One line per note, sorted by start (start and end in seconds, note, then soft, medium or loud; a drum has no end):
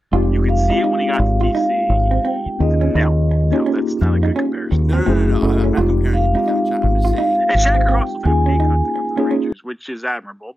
0.12 0.69 F1 loud
0.12 0.57 G#3 medium
0.12 0.58 C4 medium
0.12 0.58 D#4 medium
0.12 0.26 F4 medium
0.12 0.58 F4 medium
0.12 0.59 G4 medium
0.49 1.54 F5 medium
0.49 muted hollow-body jazz guitar stroke soft
0.69 1.82 G#3 medium
0.69 1.83 C4 medium
0.69 0.78 D#4 medium
0.69 1.83 D#4 medium
0.69 1.84 F4 medium
0.69 1.84 G4 medium
0.84 0.97 D#4 medium
1.19 1.47 G#1 medium
1.19 muted hollow-body jazz guitar stroke soft
1.41 1.49 F4 medium
1.55 1.68 D#4 medium
1.55 2.27 F5 medium
1.89 2.17 G#1 medium
1.89 muted hollow-body jazz guitar stroke soft
2.11 2.19 C4 medium
2.25 2.38 C4 medium
2.25 2.61 G5 medium
2.46 muted fingered electric bass stroke soft
2.59 2.88 D#2 medium
2.59 3.32 A#3 medium
2.59 3.32 C#4 medium
2.59 3.33 D#4 medium
2.59 3.33 F4 medium
2.59 3.33 G#4 medium
2.59 3.62 D#5 medium
2.59 muted hollow-body jazz guitar stroke soft
2.81 2.90 C#4 medium
2.95 3.51 D#2 loud
2.95 3.09 D#4 medium
3.31 muted hollow-body jazz guitar stroke soft
3.51 4.65 A#3 medium
3.51 4.65 C#4 medium
3.51 3.61 C#4 medium
3.51 4.65 D#4 medium
3.51 4.66 F4 medium
3.51 4.66 G4 medium
3.66 3.79 C#4 medium
4.01 4.29 F2 medium
4.01 muted hollow-body jazz guitar stroke soft
4.23 4.31 D#4 medium
4.36 4.49 C#4 medium
4.71 5.00 D#2 medium
4.71 muted hollow-body jazz guitar stroke soft
4.93 5.01 C4 medium
5.06 5.35 F#1 medium
5.06 5.37 A3 medium
5.06 5.20 C4 medium
5.06 5.37 C#4 medium
5.06 5.37 E4 medium
5.06 5.38 F#4 medium
5.06 5.38 G#4 loud
5.41 5.70 F#1 loud
5.41 5.72 A3 medium
5.41 5.72 C#4 medium
5.41 5.73 E4 medium
5.41 5.73 F#4 medium
5.41 5.73 A4 medium
5.41 muted hollow-body jazz guitar stroke soft
5.64 5.72 C#4 medium
5.77 6.34 F1 loud
5.77 6.22 G#3 medium
5.77 6.22 C4 medium
5.77 6.23 D#4 medium
5.77 5.90 F4 medium
5.77 6.23 F4 medium
5.77 6.23 G4 medium
6.13 7.19 F5 medium
6.13 muted hollow-body jazz guitar stroke soft
6.34 7.47 G#3 medium
6.34 7.47 C4 medium
6.34 6.43 D#4 medium
6.34 7.48 D#4 medium
6.34 7.48 F4 medium
6.34 7.49 G4 medium
6.48 6.61 D#4 medium
6.83 7.11 G#1 medium
6.83 muted hollow-body jazz guitar stroke soft
7.05 7.13 F4 medium
7.18 7.31 D#4 medium
7.18 7.92 F5 loud
7.54 7.99 G#1 medium
7.54 muted hollow-body jazz guitar stroke soft
7.75 7.83 C4 medium
7.89 8.02 C4 medium
7.89 8.26 G5 medium
8.24 8.81 D#2 medium
8.24 8.96 A#3 medium
8.24 8.97 C#4 medium
8.24 8.97 D#4 medium
8.24 8.98 F4 medium
8.24 8.98 G#4 medium
8.24 9.27 G#5 medium
8.24 muted hollow-body jazz guitar stroke soft
8.46 8.54 C#4 medium
8.60 8.73 D#4 medium
8.96 muted hollow-body jazz guitar stroke soft
9.17 9.53 A#3 medium
9.17 9.53 C#4 medium
9.17 9.26 C#4 medium
9.17 9.53 D#4 medium
9.17 9.53 F4 medium
9.17 9.53 G#4 medium
9.31 9.44 C#4 medium